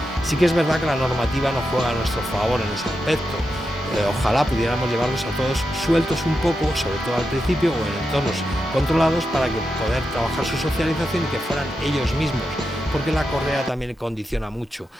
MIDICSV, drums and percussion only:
0, 0, Header, 1, 2, 480
1, 0, Start_track
1, 0, Tempo, 540054
1, 152, Time_signature, 4, 2, 24, 8
1, 12165, End_track
2, 0, Start_track
2, 0, Title_t, "Drums"
2, 149, Note_on_c, 9, 46, 86
2, 150, Note_on_c, 9, 36, 113
2, 238, Note_off_c, 9, 46, 0
2, 239, Note_off_c, 9, 36, 0
2, 391, Note_on_c, 9, 46, 57
2, 480, Note_off_c, 9, 46, 0
2, 628, Note_on_c, 9, 46, 83
2, 632, Note_on_c, 9, 38, 117
2, 717, Note_off_c, 9, 46, 0
2, 721, Note_off_c, 9, 38, 0
2, 864, Note_on_c, 9, 46, 59
2, 953, Note_off_c, 9, 46, 0
2, 991, Note_on_c, 9, 38, 33
2, 1080, Note_off_c, 9, 38, 0
2, 1103, Note_on_c, 9, 36, 115
2, 1104, Note_on_c, 9, 46, 71
2, 1192, Note_off_c, 9, 36, 0
2, 1193, Note_off_c, 9, 46, 0
2, 1345, Note_on_c, 9, 46, 61
2, 1434, Note_off_c, 9, 46, 0
2, 1580, Note_on_c, 9, 46, 87
2, 1584, Note_on_c, 9, 38, 115
2, 1669, Note_off_c, 9, 46, 0
2, 1673, Note_off_c, 9, 38, 0
2, 1820, Note_on_c, 9, 36, 104
2, 1821, Note_on_c, 9, 46, 61
2, 1909, Note_off_c, 9, 36, 0
2, 1909, Note_off_c, 9, 46, 0
2, 2062, Note_on_c, 9, 46, 81
2, 2151, Note_off_c, 9, 46, 0
2, 2301, Note_on_c, 9, 46, 62
2, 2390, Note_off_c, 9, 46, 0
2, 2537, Note_on_c, 9, 46, 90
2, 2541, Note_on_c, 9, 38, 113
2, 2626, Note_off_c, 9, 46, 0
2, 2630, Note_off_c, 9, 38, 0
2, 2776, Note_on_c, 9, 46, 65
2, 2865, Note_off_c, 9, 46, 0
2, 3013, Note_on_c, 9, 46, 87
2, 3018, Note_on_c, 9, 36, 119
2, 3102, Note_off_c, 9, 46, 0
2, 3106, Note_off_c, 9, 36, 0
2, 3259, Note_on_c, 9, 46, 64
2, 3348, Note_off_c, 9, 46, 0
2, 3496, Note_on_c, 9, 46, 93
2, 3500, Note_on_c, 9, 38, 121
2, 3584, Note_off_c, 9, 46, 0
2, 3589, Note_off_c, 9, 38, 0
2, 3740, Note_on_c, 9, 36, 82
2, 3742, Note_on_c, 9, 46, 67
2, 3829, Note_off_c, 9, 36, 0
2, 3830, Note_off_c, 9, 46, 0
2, 3978, Note_on_c, 9, 36, 107
2, 3979, Note_on_c, 9, 46, 91
2, 4067, Note_off_c, 9, 36, 0
2, 4068, Note_off_c, 9, 46, 0
2, 4220, Note_on_c, 9, 46, 64
2, 4309, Note_off_c, 9, 46, 0
2, 4457, Note_on_c, 9, 46, 84
2, 4461, Note_on_c, 9, 38, 122
2, 4546, Note_off_c, 9, 46, 0
2, 4550, Note_off_c, 9, 38, 0
2, 4702, Note_on_c, 9, 46, 60
2, 4791, Note_off_c, 9, 46, 0
2, 4825, Note_on_c, 9, 38, 30
2, 4914, Note_off_c, 9, 38, 0
2, 4937, Note_on_c, 9, 46, 79
2, 4938, Note_on_c, 9, 36, 107
2, 5026, Note_off_c, 9, 46, 0
2, 5027, Note_off_c, 9, 36, 0
2, 5176, Note_on_c, 9, 46, 59
2, 5265, Note_off_c, 9, 46, 0
2, 5419, Note_on_c, 9, 46, 83
2, 5423, Note_on_c, 9, 38, 114
2, 5508, Note_off_c, 9, 46, 0
2, 5512, Note_off_c, 9, 38, 0
2, 5658, Note_on_c, 9, 36, 75
2, 5662, Note_on_c, 9, 46, 60
2, 5747, Note_off_c, 9, 36, 0
2, 5751, Note_off_c, 9, 46, 0
2, 5896, Note_on_c, 9, 49, 95
2, 5898, Note_on_c, 9, 36, 109
2, 5985, Note_off_c, 9, 49, 0
2, 5987, Note_off_c, 9, 36, 0
2, 6138, Note_on_c, 9, 46, 63
2, 6227, Note_off_c, 9, 46, 0
2, 6376, Note_on_c, 9, 46, 81
2, 6380, Note_on_c, 9, 38, 116
2, 6465, Note_off_c, 9, 46, 0
2, 6469, Note_off_c, 9, 38, 0
2, 6620, Note_on_c, 9, 36, 99
2, 6625, Note_on_c, 9, 46, 62
2, 6709, Note_off_c, 9, 36, 0
2, 6714, Note_off_c, 9, 46, 0
2, 6860, Note_on_c, 9, 46, 81
2, 6949, Note_off_c, 9, 46, 0
2, 7100, Note_on_c, 9, 46, 65
2, 7189, Note_off_c, 9, 46, 0
2, 7336, Note_on_c, 9, 46, 87
2, 7340, Note_on_c, 9, 38, 117
2, 7425, Note_off_c, 9, 46, 0
2, 7429, Note_off_c, 9, 38, 0
2, 7575, Note_on_c, 9, 46, 65
2, 7578, Note_on_c, 9, 36, 83
2, 7664, Note_off_c, 9, 46, 0
2, 7667, Note_off_c, 9, 36, 0
2, 7815, Note_on_c, 9, 46, 88
2, 7818, Note_on_c, 9, 36, 115
2, 7904, Note_off_c, 9, 46, 0
2, 7907, Note_off_c, 9, 36, 0
2, 8059, Note_on_c, 9, 46, 63
2, 8148, Note_off_c, 9, 46, 0
2, 8292, Note_on_c, 9, 46, 90
2, 8297, Note_on_c, 9, 38, 107
2, 8381, Note_off_c, 9, 46, 0
2, 8386, Note_off_c, 9, 38, 0
2, 8539, Note_on_c, 9, 46, 58
2, 8628, Note_off_c, 9, 46, 0
2, 8666, Note_on_c, 9, 38, 33
2, 8755, Note_off_c, 9, 38, 0
2, 8777, Note_on_c, 9, 46, 77
2, 8779, Note_on_c, 9, 36, 112
2, 8866, Note_off_c, 9, 46, 0
2, 8867, Note_off_c, 9, 36, 0
2, 9019, Note_on_c, 9, 46, 58
2, 9108, Note_off_c, 9, 46, 0
2, 9258, Note_on_c, 9, 46, 85
2, 9263, Note_on_c, 9, 38, 124
2, 9347, Note_off_c, 9, 46, 0
2, 9352, Note_off_c, 9, 38, 0
2, 9497, Note_on_c, 9, 46, 61
2, 9499, Note_on_c, 9, 36, 110
2, 9586, Note_off_c, 9, 46, 0
2, 9588, Note_off_c, 9, 36, 0
2, 9738, Note_on_c, 9, 46, 75
2, 9827, Note_off_c, 9, 46, 0
2, 9980, Note_on_c, 9, 46, 54
2, 10068, Note_off_c, 9, 46, 0
2, 10218, Note_on_c, 9, 46, 82
2, 10222, Note_on_c, 9, 38, 118
2, 10307, Note_off_c, 9, 46, 0
2, 10311, Note_off_c, 9, 38, 0
2, 10463, Note_on_c, 9, 46, 58
2, 10552, Note_off_c, 9, 46, 0
2, 10590, Note_on_c, 9, 38, 32
2, 10679, Note_off_c, 9, 38, 0
2, 10703, Note_on_c, 9, 46, 78
2, 10707, Note_on_c, 9, 36, 116
2, 10792, Note_off_c, 9, 46, 0
2, 10796, Note_off_c, 9, 36, 0
2, 10948, Note_on_c, 9, 46, 63
2, 11037, Note_off_c, 9, 46, 0
2, 11183, Note_on_c, 9, 46, 90
2, 11188, Note_on_c, 9, 38, 118
2, 11272, Note_off_c, 9, 46, 0
2, 11277, Note_off_c, 9, 38, 0
2, 11431, Note_on_c, 9, 36, 86
2, 11432, Note_on_c, 9, 46, 67
2, 11520, Note_off_c, 9, 36, 0
2, 11521, Note_off_c, 9, 46, 0
2, 11671, Note_on_c, 9, 36, 112
2, 11671, Note_on_c, 9, 46, 80
2, 11760, Note_off_c, 9, 36, 0
2, 11760, Note_off_c, 9, 46, 0
2, 11914, Note_on_c, 9, 46, 65
2, 12003, Note_off_c, 9, 46, 0
2, 12165, End_track
0, 0, End_of_file